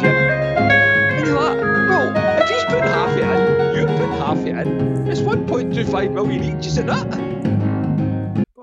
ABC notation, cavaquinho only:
X:1
M:4/4
L:1/16
Q:1/4=113
K:Fm
V:1 name="Cavaquinho"
[cdf] [df] z [df] [cdf]2 [cdf] [df] [cdf] [df] z [df]2 [df] [cdf] [df] | [_FBd_g] [Bdg] z [Bdg] [FBdg]2 [FBdg] [Bdg] [FBdg] [Bdg] z [Bdg]2 [Bdg] [FBdg] [Bdg] | z16 | z16 |]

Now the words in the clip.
yeah, And you're like, well, if he's putting half it in, you're putting half it in. It's 1.25 million each, is it not? But